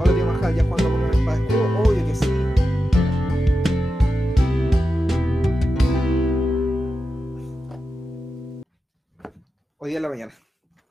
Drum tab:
CC |----------------|----------------|x---------------|
RD |x-x-x-x-x-x-x-x-|x-x-x-x-x-x-----|----------------|
SD |----o-------o---|-o--o-------o---|----------------|
T2 |----------------|--------------o-|----------------|
FT |----------------|---------------o|o---------------|
BD |o--o--o---o---o-|o--o--o-o-o-----|o---------------|